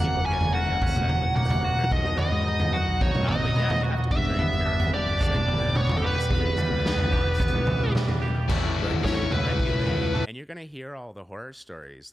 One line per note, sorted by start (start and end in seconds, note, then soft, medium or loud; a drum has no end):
0.00 1.10 F#2 medium
0.00 1.35 A#3 medium
0.00 0.25 F#5 medium
0.00 floor tom medium
0.13 0.55 F#1 medium
0.26 0.81 C#4 medium
0.26 0.52 G#5 medium
0.41 floor tom medium
0.54 0.66 E1 medium
0.54 1.63 F#4 medium
0.54 1.35 F#5 loud
0.68 0.91 F#1 medium
0.82 1.92 C#4 medium
0.82 kick loud
0.82 floor tom medium
0.96 1.75 F#1 medium
0.96 mid tom medium
1.09 1.91 F#3 medium
1.09 floor tom medium
1.36 1.91 A#3 medium
1.36 1.93 F#5 medium
1.36 mid tom medium
1.51 floor tom medium
1.51 mid tom medium
1.64 1.92 F#4 medium
1.91 2.14 B1 medium
1.91 3.29 B2 medium
1.91 2.17 D#5 medium
1.91 kick loud
1.91 floor tom medium
2.19 3.56 B3 medium
2.19 2.75 D#5 medium
2.19 floor tom medium
2.32 2.74 G#2 medium
2.47 3.00 D#4 medium
2.60 floor tom medium
2.73 2.85 F#2 medium
2.73 3.82 F#4 medium
2.73 3.01 F#5 medium
2.88 3.10 B1 medium
3.01 4.11 D#4 medium
3.01 3.28 C#5 medium
3.01 kick loud
3.01 floor tom medium
3.15 3.26 F#2 medium
3.15 mid tom medium
3.28 3.51 G#1 medium
3.28 4.11 F#3 medium
3.28 3.80 D#5 medium
3.28 floor tom medium
3.56 4.38 B3 medium
3.56 mid tom medium
3.70 floor tom medium
3.70 mid tom medium
3.83 4.11 F#4 medium
4.11 4.45 G1 medium
4.11 5.48 G2 medium
4.11 4.89 E5 loud
4.11 kick loud
4.11 floor tom medium
4.39 5.74 B3 medium
4.39 floor tom medium
4.52 4.94 G1 medium
4.66 5.19 D4 medium
4.80 floor tom medium
4.93 5.05 E1 medium
4.93 6.01 G4 medium
4.93 5.22 D5 medium
5.07 5.29 G1 medium
5.20 6.30 D4 medium
5.20 5.76 D5 loud
5.20 kick loud
5.20 floor tom medium
5.34 6.14 G1 medium
5.34 mid tom medium
5.48 6.30 G3 medium
5.48 floor tom medium
5.75 6.30 B3 medium
5.75 5.95 C#5 medium
5.75 mid tom medium
5.89 floor tom medium
5.89 mid tom medium
5.97 6.03 A4 medium
6.02 6.30 G4 medium
6.06 7.92 B4 medium
6.30 6.53 E1 medium
6.30 7.67 E2 medium
6.30 kick loud
6.30 floor tom medium
6.58 7.94 G3 medium
6.58 floor tom medium
6.71 7.13 C#2 medium
6.85 7.39 B3 medium
6.85 snare medium
6.99 floor tom medium
7.12 7.24 B1 medium
7.12 8.20 G4 medium
7.12 kick medium
7.26 7.48 E1 medium
7.40 8.50 B3 medium
7.40 kick loud
7.40 floor tom medium
7.53 7.64 B1 medium
7.53 mid tom medium
7.67 7.90 C#2 medium
7.67 8.48 E3 medium
7.67 floor tom medium
7.67 mid tom medium
7.95 8.49 G3 medium
7.95 snare medium
7.95 mid tom medium
8.09 floor tom medium
8.22 8.49 G4 medium
8.48 8.95 A1 loud
8.48 8.75 A2 medium
8.48 8.76 E3 medium
8.48 8.75 E3 medium
8.48 8.76 A3 medium
8.48 8.76 A3 loud
8.48 8.76 C#4 medium
8.48 8.76 E4 medium
8.48 kick loud
8.48 floor tom medium
8.48 crash loud
8.76 9.02 A2 medium
8.76 9.01 A2 medium
8.76 9.03 E3 medium
8.76 9.01 E3 medium
8.76 9.03 A3 medium
8.76 9.03 C#4 medium
8.76 9.04 E4 medium
8.91 floor tom medium
9.03 9.27 A1 medium
9.03 9.30 A2 medium
9.03 9.29 A2 medium
9.03 9.31 E3 medium
9.03 9.29 E3 medium
9.03 9.31 A3 medium
9.03 9.31 C#4 medium
9.03 9.33 E4 medium
9.03 9.33 C#5 medium
9.03 kick medium
9.03 snare medium
9.31 10.21 C#2 medium
9.31 9.56 A2 medium
9.31 9.57 A2 medium
9.31 9.56 E3 medium
9.31 9.57 E3 medium
9.31 9.57 A3 medium
9.31 9.58 C#4 medium
9.31 9.59 E4 medium
9.31 10.26 B4 medium
9.31 floor tom medium
9.31 mid tom medium
9.58 9.84 A2 medium
9.58 9.85 E3 medium
9.58 9.84 E3 medium
9.58 9.85 A3 loud
9.58 9.85 C#4 loud
9.58 9.85 E4 medium
9.58 kick loud
9.85 10.11 A2 medium
9.85 10.12 E3 medium
9.85 10.11 E3 medium
9.85 10.12 A3 medium
9.85 10.13 C#4 medium
9.85 10.13 E4 medium
9.85 floor tom medium
10.12 10.26 A2 medium
10.12 10.26 E3 medium
10.12 10.26 A3 medium
10.12 10.26 C#4 medium
10.12 10.26 E4 medium
10.12 mid tom medium